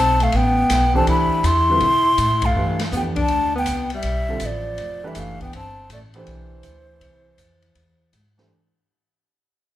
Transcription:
Already playing: upright bass B1, alto saxophone C4, flute A5
0.20 alto saxophone A3, flute F5, ride
0.32 upright bass A1, alto saxophone B3, flute G5, ride
0.70 upright bass B1, snare, hi-hat pedal, ride
0.94 grand piano E3 A3 D4 G4 C5, alto saxophone C4, flute A5, kick
1.07 upright bass C2, alto saxophone E4, flute B5, ride
1.31 muted upright bass stroke
1.41 upright bass E2, alto saxophone E4, hi-hat pedal, ride
1.46 flute C6
1.69 grand piano D3 G3 C4 F4 B4
1.80 upright bass B2, ride
2.18 upright bass A2, hi-hat pedal, ride
2.42 alto saxophone A3, flute F5, kick, ride
2.56 upright bass G2, grand piano E3 A3 D4 G4 B4
2.79 snare, ride
2.92 upright bass F2, grand piano E3 A3 D4 G4 B4, alto saxophone B3, hi-hat pedal
2.97 flute G5
3.16 alto saxophone D4, kick, ride
3.21 flute A5
3.28 upright bass D2, ride
3.55 alto saxophone B3, flute G5
3.66 upright bass C2, hi-hat pedal, ride
3.90 alto saxophone G3, ride
3.95 flute E5
4.03 upright bass B1, ride
4.29 grand piano D3 G3 C4 F4 A4
4.40 upright bass A1, alto saxophone F3, hi-hat pedal, ride
4.46 flute D5
4.78 upright bass F1, ride
5.03 grand piano E3 A3 D4 G4 B4, alto saxophone G3
5.08 flute E5
5.15 upright bass F#1, alto saxophone A3, hi-hat pedal, ride
5.19 flute F5
5.40 alto saxophone B3, flute G5, kick, ride
5.53 upright bass G1, alto saxophone C4, flute A5, ride
5.89 upright bass A1, alto saxophone A3, hi-hat pedal, ride
5.93 flute D5
6.14 grand piano E3 A3 D4 G4 C5, alto saxophone E3, ride
6.19 flute C5
6.27 upright bass B1, ride
6.63 upright bass D2, hi-hat pedal, ride
7.01 upright bass C2, ride
7.38 upright bass F2, hi-hat pedal, ride
7.62 ride
7.75 upright bass E2, ride
8.13 upright bass G#2, hi-hat pedal, ride
8.38 grand piano E3 A3 D4 G4 C5, snare

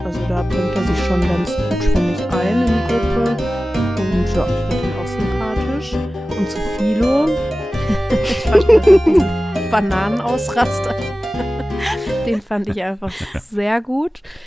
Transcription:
Already playing: upright bass C2
0.00 soprano saxophone D#4
0.14 upright bass A#1, steel-string acoustic guitar C3 G3 C4 D#4 G4
0.37 steel-string acoustic guitar C4 D#4 G4
0.50 upright bass G#1, steel-string acoustic guitar D#3 G3 C4 D#4 G#4, soprano saxophone G4
0.76 steel-string acoustic guitar A#3
0.85 upright bass C2, steel-string acoustic guitar D#3 G3 C4 D#4 G#4
0.98 steel-string acoustic guitar C4
1.22 upright bass D#2, steel-string acoustic guitar D#3 G3 C4 D4 D#4 G#4
1.44 steel-string acoustic guitar C4, muted upright bass stroke
1.58 upright bass G#2, steel-string acoustic guitar D#3 G3 C4 D#4 G#4
1.71 steel-string acoustic guitar D#4
1.80 steel-string acoustic guitar C4 D#4 G#4
1.94 upright bass G2, steel-string acoustic guitar D3 F3 B3 D4 G4, soprano saxophone F4
2.18 steel-string acoustic guitar C4
2.30 upright bass F2, steel-string acoustic guitar D3 F3 B3 D4 G4
2.67 upright bass D#2, steel-string acoustic guitar D3 F3 B3 D4 G4
2.89 steel-string acoustic guitar G3
3.02 upright bass D2, steel-string acoustic guitar D3 F3 B3 D4 G4
3.25 steel-string acoustic guitar B3 D4 G4
3.38 upright bass C2, steel-string acoustic guitar C3 G3 C4 D#4 G4, soprano saxophone D#4
3.74 upright bass G1, steel-string acoustic guitar C3 G3 A#3 C4 D#4 G4
3.97 steel-string acoustic guitar G#3
4.11 upright bass F1, steel-string acoustic guitar F3 C4 F4 G#4, soprano saxophone F4
4.34 steel-string acoustic guitar C4
4.46 upright bass G#1, steel-string acoustic guitar F3 C4 F4 G#4
4.70 steel-string acoustic guitar B3 C4 F4 G#4
4.83 upright bass G1, steel-string acoustic guitar D3 F3 B3 D4 G4, soprano saxophone G4
5.19 upright bass B1, steel-string acoustic guitar D3 F3 B3 D4 G4
5.42 muted upright bass stroke
5.56 upright bass D2, steel-string acoustic guitar D3 F3 B3 D4 G4
5.92 upright bass D#2, steel-string acoustic guitar D3 F3 B3 D4 G4
6.14 steel-string acoustic guitar B3 D4 G4
6.28 upright bass F1, steel-string acoustic guitar F3 C4 D#4 G#4 A#4, soprano saxophone D#4
6.55 steel-string acoustic guitar G#4
6.65 steel-string acoustic guitar F3 C4 D#4 G#4
6.78 steel-string acoustic guitar C5
7.01 upright bass D2, steel-string acoustic guitar D3 F3 C4 D4 G#4 D5, soprano saxophone F4
7.27 steel-string acoustic guitar C5
7.36 steel-string acoustic guitar D3 F3 C4 D4 G#4
7.51 steel-string acoustic guitar D#5
7.59 steel-string acoustic guitar C4 D4 G#4
7.72 upright bass G1, steel-string acoustic guitar C3 F3 C4 D4 G4 D5, soprano saxophone G4
8.09 steel-string acoustic guitar C3 F3 C4 D4 G4 C5
8.44 upright bass C#2, steel-string acoustic guitar C#3 G#3 B3 F4 G#4 F5, soprano saxophone F4
8.82 steel-string acoustic guitar C#3 G#3 B3 F4 G#4 G5
9.04 steel-string acoustic guitar B3 F4 G#4
9.16 upright bass F2, steel-string acoustic guitar F3 C4 D#4 G#4 F5, soprano saxophone G#4
9.52 steel-string acoustic guitar F3 C4 D#4 G#4 D#5, soprano saxophone G4
9.89 upright bass D2, steel-string acoustic guitar D3 F3 C4 D4 G#4 D5, soprano saxophone F4
10.27 steel-string acoustic guitar D3 F3 C4 D4 G#4 C5
10.48 steel-string acoustic guitar C4 D4 G#4
10.61 upright bass G1, steel-string acoustic guitar C3 F3 C4 D4 G4, soprano saxophone G4
10.65 steel-string acoustic guitar D5
10.97 steel-string acoustic guitar C3 F3 C4 D4 G4
11.01 steel-string acoustic guitar G5
11.23 steel-string acoustic guitar F5
11.34 upright bass C#2, steel-string acoustic guitar C#3 G#3 B3 F4 G#4, soprano saxophone G#4
11.70 steel-string acoustic guitar C#3 G#3 B3 F4 G#4, soprano saxophone G4
11.92 steel-string acoustic guitar B3 F4 G#4, soprano saxophone F4
12.06 upright bass C2, steel-string acoustic guitar C3 G3 C4 D#4 G4 C5, soprano saxophone D#4

